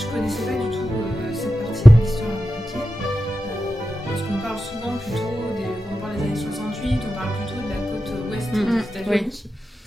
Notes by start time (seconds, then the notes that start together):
Already playing: G2 D3 B3 D5
0.02 D4
0.10 D4 B4 G5
0.20 D5
0.36 F#4 G4 C#5 D5 B5
0.64 B4 G5
0.72 D3
0.88 A1 A2 E4 A4 C#5 E5
1.07 C#4
1.16 A2 E4
1.24 A4
1.40 A2 C#4 G4 B4
1.59 A4
1.68 A2 E4 A4
1.77 E3 G4
1.94 A1 A2 A4 D5 F5
2.11 D4
2.21 A2 F4
2.30 A4
2.47 G4
2.65 A4
2.73 A2 F4 D5
2.82 A3
2.99 G1 G2 B4 D5 G5
3.17 D4
3.26 G2 B4
3.34 D5
3.52 G2 G4 C#6
3.70 D5
3.78 G2 G4 B4
3.87 D3
3.92 F#4
4.05 G1 G2 E4 B4 E5
4.23 E4
4.32 G2 G4
4.41 B4
4.57 A4
4.75 B4
4.85 G2 G4
4.93 G3
5.10 A1 A2 A4 C#5 E5
5.28 E4
5.38 A2 E4
5.46 A4
5.63 A2 C#4 F#4 G4
5.81 A4
5.91 A2 E4
5.99 E3
6.04 C#4
6.16 D2 D3 D4 A4 D5 F#5
6.34 F#4
6.43 D2 F#4
6.53 A4
6.71 A3 G4
6.88 A4
6.96 D2 B3 F#4
7.05 A3
7.10 A3
7.22 G1 G2 B3 B4 G5
7.41 G4
7.49 G2 G4
7.58 C#4 B4
7.76 G2 D4 A4
7.94 B4
8.02 G2 C#4 G4
8.13 D3
8.31 B1 B2 B3 A4 D#5 F#5
8.50 F#4
8.58 B2 F#4
8.68 A4
8.86 G#4
9.05 A4